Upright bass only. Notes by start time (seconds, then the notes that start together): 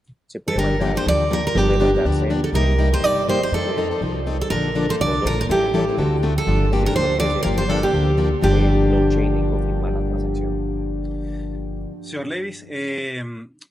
0.56 G1
1.06 D2
1.55 G1
2.04 D2
2.52 C2
3.02 G1
3.51 F2
4.01 C2
4.50 A#1
5.00 C2
5.25 A#1
5.49 A1
5.98 D2
6.47 G1
6.95 D2
7.45 G1
7.93 D2
8.42 G1